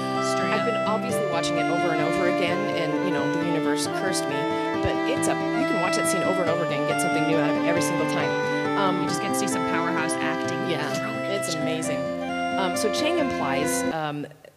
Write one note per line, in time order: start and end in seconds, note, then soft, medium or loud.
0.00 1.19 C3 medium
0.00 0.39 G3 soft
0.00 0.61 E4 soft
0.00 0.14 G4 medium
0.00 0.58 G4 medium
0.15 1.19 G4 medium
0.15 1.00 E5 medium
0.41 0.84 G3 soft
0.62 1.19 E4 soft
0.86 1.19 G3 soft
1.01 1.09 E5 medium
1.06 2.47 D3 medium
1.06 2.93 F4 medium
1.12 1.58 D5 medium
1.32 1.78 D4 soft
1.56 1.99 F4 soft
1.56 1.97 F5 medium
1.79 2.25 D4 soft
1.95 2.02 E5 medium
2.00 2.93 F4 soft
2.04 2.50 D5 medium
2.25 2.71 D4 soft
2.47 3.84 D3 medium
2.47 2.96 C5 medium
2.72 3.17 D4 soft
2.92 3.86 D4 medium
2.92 3.40 F4 soft
2.96 3.02 B4 medium
3.02 3.08 C5 medium
3.10 3.42 B4 medium
3.18 3.64 D4 soft
3.40 3.94 F4 soft
3.40 3.86 A4 medium
3.64 4.06 D4 soft
3.85 5.15 E3 medium
3.85 6.46 E4 medium
3.85 3.92 G4 medium
3.92 3.98 F4 medium
3.99 4.30 G4 medium
4.07 4.50 D4 soft
4.29 4.73 G4 soft
4.29 4.75 A4 medium
4.51 4.94 D4 soft
4.73 5.56 G4 medium
4.73 5.60 G4 medium
4.95 5.40 D4 soft
5.17 6.46 E3 medium
5.40 5.84 D4 soft
5.53 5.60 F5 soft
5.61 6.04 G4 medium
5.61 6.49 E5 loud
5.84 6.24 D4 soft
6.04 6.90 G4 medium
6.25 6.69 D4 soft
6.44 7.75 D3 medium
6.44 9.09 D4 medium
6.44 6.91 D5 medium
6.69 7.11 B3 soft
6.90 7.32 G4 soft
6.90 7.30 F5 loud
7.12 7.54 B3 soft
7.31 8.19 G4 medium
7.31 7.42 D5 medium
7.42 7.46 E5 medium
7.48 7.57 D5 medium
7.55 7.97 B3 soft
7.55 7.61 C5 medium
7.62 7.75 D5 medium
7.75 9.16 D3 medium
7.75 8.21 C5 medium
7.98 8.42 B3 soft
8.20 8.64 G4 medium
8.20 8.66 B4 medium
8.43 8.86 B3 medium
8.64 9.51 G4 medium
8.64 9.09 A4 medium
8.87 9.17 B3 soft
9.07 10.43 C3 medium
9.07 11.37 E4 medium
9.07 9.48 G4 medium
9.29 9.73 C4 soft
9.51 9.96 E4 soft
9.51 9.98 A4 medium
9.73 10.21 C4 soft
9.97 10.90 E4 medium
9.97 10.93 G4 medium
10.22 10.68 C4 soft
10.44 11.93 C3 medium
10.69 11.14 C4 soft
10.90 11.37 E4 soft
10.90 11.75 E5 medium
11.14 11.61 C4 soft
11.38 11.93 E4 soft
11.61 12.05 C4 soft
11.76 11.83 E5 soft
11.82 13.17 F2 medium
11.82 13.91 F4 medium
11.82 12.23 D5 medium
12.06 12.50 C4 soft
12.21 12.28 G5 soft
12.29 12.73 F4 soft
12.29 12.76 F5 medium
12.51 12.96 C4 soft
12.74 13.61 F4 soft
12.74 13.20 D5 medium
12.97 13.39 C4 soft
13.18 13.91 F2 medium
13.18 13.63 C5 medium
13.40 13.83 C4 soft
13.62 13.91 F4 soft
13.62 13.91 B4 medium
13.84 13.91 C4 soft